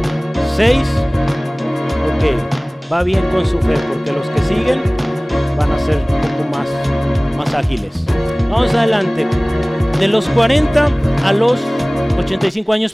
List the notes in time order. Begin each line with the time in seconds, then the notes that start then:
Already playing: D#3 A#3 F4 F#4 C#5
0.04 snare, clap, closed hi-hat, shaker
0.21 shaker
0.34 C#2 C#3 A#3 D#4 F4 C#5, open hi-hat
0.52 shaker
0.66 C#3 A#3 D#4 F4 C#5, kick, closed hi-hat, shaker
0.84 shaker
0.97 kick, closed hi-hat
1.12 C#3 A#3 D#4 F4 C#5, kick, shaker
1.28 snare, clap, closed hi-hat, shaker
1.45 shaker
1.59 C#3 A#3 D#4 F4 C#5, closed hi-hat
1.76 shaker
1.90 C#2, closed hi-hat, shaker
2.07 shaker
2.21 kick, closed hi-hat, shaker
2.38 shaker
2.51 snare, clap, closed hi-hat, shaker
2.69 shaker
2.82 open hi-hat
3.00 E2, shaker
3.13 D#2 D#3 A#3 F4 F#4 C#5, kick, closed hi-hat, shaker
3.31 shaker
3.44 kick, closed hi-hat
3.61 D#3 A#3 F4 F#4 C#5, kick, shaker
3.75 snare, clap, closed hi-hat, shaker
3.92 shaker
4.06 D#3 A#3 F4 F#4 C#5, closed hi-hat
4.23 shaker
4.37 C#2, kick, closed hi-hat, shaker
4.54 shaker
4.68 closed hi-hat, shaker
4.85 kick, shaker
4.99 snare, clap, closed hi-hat, shaker
5.16 shaker
5.29 C#2 C#3 A#3 D#4 F4 C#5, open hi-hat
5.47 shaker
5.61 C#3 A#3 D#4 F4 C#5, kick, closed hi-hat, shaker
5.78 shaker
5.92 kick, closed hi-hat, shaker
6.07 C#3 A#3 D#4 F4 C#5, kick, shaker
6.23 snare, clap, closed hi-hat, shaker
6.39 shaker
6.53 C#3 A#3 D#4 F4 C#5, closed hi-hat, shaker
6.70 shaker
6.84 C#2, closed hi-hat, shaker
7.01 shaker
7.15 kick, closed hi-hat, shaker
7.33 shaker
7.46 snare, clap, closed hi-hat, shaker
7.63 kick, closed hi-hat, shaker
7.77 closed hi-hat, shaker
7.94 E2, shaker
8.08 D#2 D#3 A#3 F4 F#4 C#5, kick, closed hi-hat, shaker
8.25 shaker
8.39 kick, closed hi-hat
8.56 D#3 A#3 F4 F#4 C#5, kick, shaker
8.70 snare, clap, closed hi-hat, shaker
8.87 shaker
9.01 D#3 A#3 F4 F#4 C#5, closed hi-hat
9.18 shaker
9.32 C#2, kick, closed hi-hat, shaker
9.49 shaker
9.63 closed hi-hat, shaker
9.80 kick, shaker
9.93 snare, clap, closed hi-hat, shaker
10.10 shaker
10.24 C#2 C#3 A#3 D#4 F4 C#5, open hi-hat
10.42 shaker
10.55 C#3 A#3 D#4 F4 C#5, kick, closed hi-hat, shaker
10.73 shaker
10.87 kick, closed hi-hat
11.02 C#3 A#3 D#4 F4 C#5, kick, shaker
11.18 snare, clap, closed hi-hat, shaker
11.34 shaker
11.48 C#3 A#3 D#4 F4 C#5, closed hi-hat
11.65 shaker
11.79 C#2, closed hi-hat, shaker
11.96 shaker
12.10 kick, closed hi-hat, shaker
12.28 shaker
12.41 snare, clap, closed hi-hat, shaker